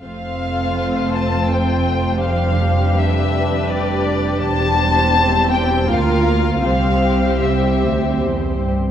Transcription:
<<
  \new Staff \with { instrumentName = "Violin section" } { \time 3/4 \key f \major \tempo 4 = 80 f''4. a''8 g''4 | f''4 e''4 d''4 | a''4. g''8 f''4 | f''4 e''4 r4 | }
  \new Staff \with { instrumentName = "Violin section" } { \time 3/4 \key f \major << { c''2.~ | c''4 b'2 | c''2 bes'4 | c''2~ c''8. r16 | } \\ { f'2. | g'2.~ | g'2 f'4 | g'2~ g'8. r16 | } >> }
  \new Staff \with { instrumentName = "Viola section" } { \time 3/4 \key f \major << { c'2. | d'2.~ | d'4 c'4 f'4 | c'2~ c'8. r16 | } \\ { a2. | g2.~ | g2 bes4 | g2~ g8. r16 | } >> }
  \new Staff \with { instrumentName = "Cello section" } { \clef bass \time 3/4 \key f \major f,2.~ | f,2. | e,2 d,4 | c,4 c,8 d,8 e,8 g,8 | }
  \new Staff \with { instrumentName = "Double bass section" } { \clef bass \time 3/4 \key f \major f,,2.~ | f,,2. | e,,2 d,4 | c,2~ c,8. r16 | }
>>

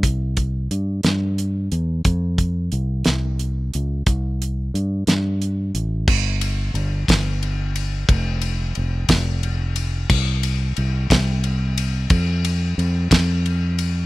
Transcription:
<<
  \new Staff \with { instrumentName = "Fingered electric bass" } { \clef bass \time 6/8 \key c \mixolydian \tempo 4. = 60 c,4 g,8 g,4 e,8 | f,4 c,8 c,4 cis,8 | c,4 g,8 g,4 a,,8 | g,,4 g,,8 g,,4. |
f,,4 f,,8 f,,4. | c,4 c,8 c,4. | f,4 f,8 f,4. | }
  \new DrumStaff \with { instrumentName = "Drums" } \drummode { \time 6/8 <hh bd>8 <hh bd>8 hh8 <hh sn>8 hh8 hh8 | <hh bd>8 <hh bd>8 hh8 <hh sn>8 hh8 hh8 | <hh bd>8 hh8 hh8 <hh sn>8 hh8 hh8 | <cymc bd>8 cymr8 cymr8 <bd cymr sn>8 cymr8 cymr8 |
<bd cymr>8 cymr8 cymr8 <bd cymr sn>8 cymr8 cymr8 | <cymc bd>8 cymr8 cymr8 <bd cymr sn>8 cymr8 cymr8 | <bd cymr>8 cymr8 cymr8 <bd cymr sn>8 cymr8 cymr8 | }
>>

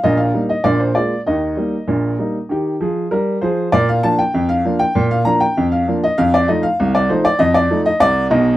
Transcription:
<<
  \new Staff \with { instrumentName = "Grand piano" } { \time 2/4 \key ees \major \tempo 4 = 98 ees''16 f''8 ees''16 d''16 c''16 d''8 | ees''2~ | ees''4 bes'8 c''8 | \key bes \major d''16 f''16 a''16 g''8 f''8 g''16~ |
g''16 f''16 bes''16 g''8 f''8 ees''16 | f''16 d''16 ees''16 f''8 d''16 c''16 d''16 | ees''16 d''8 ees''16 d''8 ees''8 | }
  \new Staff \with { instrumentName = "Grand piano" } { \clef bass \time 2/4 \key ees \major <bes,, bes,>8 <g bes ees'>8 <bes,, bes,>8 <aes bes f'>8 | <ees, ees>8 <g bes ees'>8 <bes,, bes,>8 <g bes ees'>8 | <ees g'>8 <f aes'>8 <g bes'>8 <f aes'>8 | \key bes \major bes,8 <f bes d'>8 f,8 <f bes d'>8 |
bes,8 <f bes d'>8 f,8 <f bes d'>8 | f,8 <f a ees'>8 c,8 <f a ees'>8 | f,8 <f a ees'>8 c,8 <ces, ces>8 | }
>>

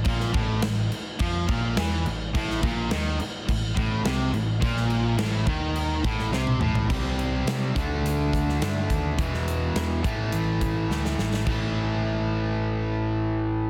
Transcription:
<<
  \new Staff \with { instrumentName = "Overdriven electric guitar" } { \clef bass \time 4/4 \key c \major \tempo 4 = 105 bes,8 a,8 a,8 r8 f8 bes,8 e8 a,8 | a,8 bes,8 dis8 r8 a,8 a,8 c8 a,8 | bes,4 a,8 dis4 a,8 c8 a,8 | \key a \minor <c g c'>4. <d a d'>4. <d a d'>4 |
<e, b, e>4. <a, e a>4. <a, e a>4 | <a, e a>1 | }
  \new Staff \with { instrumentName = "Overdriven electric guitar" } { \clef bass \time 4/4 \key c \major r1 | a,8 bes,8 dis8 r8 a,8 a,8 c8 a,8 | bes,4 a,8 dis4 a,8 c8 a,8 | \key a \minor <c g c'>4. <d a d'>2~ <d a d'>8 |
<e, b, e>4. <a, e a>2~ <a, e a>8 | <a, e a>1 | }
  \new Staff \with { instrumentName = "Distorted electric guitar" } { \clef bass \time 4/4 \key c \major bes,8 a,8 a,8 r8 f8 bes,8 e8 a,8 | a,8 bes,8 dis8 r8 a,8 a,8 c8 a,8 | bes,4 a,8 dis4 a,8 c8 a,8 | \key a \minor r1 |
r1 | r1 | }
  \new Staff \with { instrumentName = "Picked electric bass" } { \clef bass \time 4/4 \key c \major bes,,8 a,,8 a,,8 r8 f,8 bes,,8 e,8 a,,8 | a,,8 bes,,8 dis,8 r8 a,,8 a,,8 c,8 a,,8 | bes,,4 a,,8 dis,4 a,,8 c,8 a,,8 | \key a \minor c,4 c8 d,8 d,8 d,8 g,8 dis,8 |
e,,4 e,8 a,,8 a,,8 a,,8 d,8 a,,8 | a,,1 | }
  \new DrumStaff \with { instrumentName = "Drums" } \drummode { \time 4/4 <cymc bd>16 sn16 <cymc bd>8 <cymc sn>8 cymc8 <cymc bd>8 <cymc bd>8 <cymc sn>8 cymc8 | <cymc bd>16 sn16 <cymc bd>8 <cymc sn>8 cymc8 <cymc bd>8 <cymc bd>8 <cymc sn>8 cymc8 | <cymc bd>16 sn16 cymc8 <cymc sn>8 <cymc bd>8 cymc8 <cymc bd>16 sn16 sn16 tommh16 toml16 tomfh16 | <cymc bd>8 hh8 <hh sn>8 <hh bd>8 hh8 <hh bd>16 sn16 <hh sn>8 <hh bd>8 |
<hh bd>16 sn16 hh8 <hh sn>8 <hh bd>8 hh8 <hh bd>8 sn16 sn16 sn16 sn16 | <cymc bd>4 r4 r4 r4 | }
>>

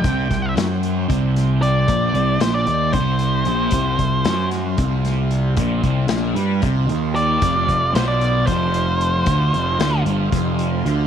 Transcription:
<<
  \new Staff \with { instrumentName = "Lead electric guitar" } { \time 7/8 \key c \major \tempo 4 = 114 g''4 r2 d''8~ | d''4 c''16 d''8. c''4.~ | c''4. r2 | r2. d''8~ |
d''4 c''16 d''8. c''4.~ | c''4. r2 | }
  \new Staff \with { instrumentName = "Transistor combo organ" } { \time 7/8 \key c \major << { c''2.~ c''8~ | c''2.~ c''8~ | c''2.~ c''8~ | c''2.~ c''8 |
<f c''>2.~ <f c''>8~ | <f c''>2.~ <f c''>8 | } \\ { g''2.~ g''8~ | g''2.~ g''8 | f'2.~ f'8~ | f'2.~ f'8~ |
f'2.~ f'8~ | f'2.~ f'8 | } >> }
  \new Staff \with { instrumentName = "Distorted electric guitar" } { \clef bass \time 7/8 \key c \major c8 c8 fis4 c4. | bes,8 c8 bes,8 ees8 c4 bes,8 | c8 c8 fis4 c4. | bes,8 c8 bes,8 g8 c8 ees4 |
f,8 f,8 b,4 f,4. | d8 f,8 d8 g,8 f,4 d8 | }
  \new Staff \with { instrumentName = "Picked electric bass" } { \clef bass \time 7/8 \key c \major c,8 c,8 fis,4 c,4. | bes,,8 c,8 bes,,8 ees,8 c,4 bes,,8 | c,8 c,8 fis,4 c,4. | bes,,8 c,8 bes,,8 g,8 c,8 ees,4 |
f,,8 f,,8 b,,4 f,,4. | d,8 f,,8 d,8 g,,8 f,,4 d,8 | }
  \new DrumStaff \with { instrumentName = "Drums" } \drummode { \time 7/8 <hh bd>8 <hh bd sn>8 <hh sn>8 hh8 <hh bd>8 <hh sn>8 hh8 | <hh bd>8 hh8 <hh sn>8 hh8 <hh bd>8 hh8 hh8 | <hh bd>8 <hh bd>8 <hh sn>8 <hh sn>8 <hh bd>8 <hh sn>8 hh8 | <hh bd>8 <hh bd>8 <hh sn>8 hh8 <hh bd>8 hh8 hh8 |
<hh bd>8 <hh bd>8 <hh sn>8 hh8 <hh bd>8 hh8 hh8 | <hh bd>8 hh8 <hh sn>8 hh8 <hh bd sn>8 hh8 hh8 | }
>>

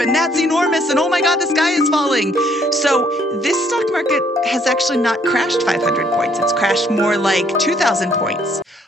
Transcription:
<<
  \new Staff \with { instrumentName = "Music box" } { \time 3/4 \key bes \major \tempo 4 = 105 << { g''4 a''4 g''8. r16 | ees'''4 d'''4 d'''4 | c'''4 d'''4 c'''8. r16 | f'''4 d'''4 d'''4 |
f'''4 ees'''4 ees'''4 | } \\ { c'8 ees'8 g'8 c''8 g'8 ees'8 | d'8 g'8 bes'8 d''8 bes'8 g'8 | f'8 a'8 c''8 f''8 c''8 a'8 | f'8 bes'8 d''8 f''8 d''8 bes'8 |
f'8 g'8 ees''8 f''8 ees''8 g'8 | } >> }
  \new Staff \with { instrumentName = "Accordion" } { \time 3/4 \key bes \major r2. | r2. | r2. | f'2.~ |
f'2. | }
  \new Staff \with { instrumentName = "Accordion" } { \clef bass \time 3/4 \key bes \major r2. | r2. | r2. | <d bes>2. |
<ees g>2. | }
>>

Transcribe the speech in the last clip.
And that's enormous. And oh my God, the sky is falling. So this stock market has actually not crashed 500 points. It's crashed more like 2,000 points.